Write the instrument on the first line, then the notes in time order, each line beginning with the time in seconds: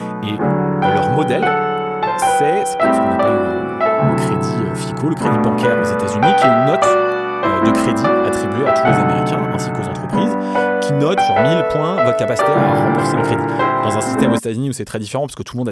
grand piano
Already playing: B2 F#3 A3 D#4 B4
0.39 E2 D3 G3
0.45 F#3
0.82 B4 G5
1.42 A4 F#5
2.03 A5
2.07 C5
2.22 G5
2.27 B4
2.80 A2 E5
2.84 E3 G3 C4 G4
3.19 D5
3.25 F#4
3.81 E5
3.85 A4
3.98 D2 C3
4.06 F#3 E4
5.20 G2 G3 A3
5.25 B2
5.63 D4 B4
6.23 B4 G5
6.42 G4 E5
6.82 F#4 D5
7.43 E4 C5
7.61 A2 E3 G3 C4
8.04 F#4 D5
8.66 G4 E5
8.85 D2 C3 F#3 D#4 A4 F#5
10.13 G2 G3 B3
10.55 D4 B4 F#5
11.18 G5
11.36 A4 B4 E5
11.98 E5
12.39 G4 A#4 D5
12.55 C2 G2 D3 E3
12.60 A#2 G3
12.98 C5
13.17 A#4
13.59 E4 G4 C5
14.06 C4
14.16 E3 A3 A#3 C4
14.22 D4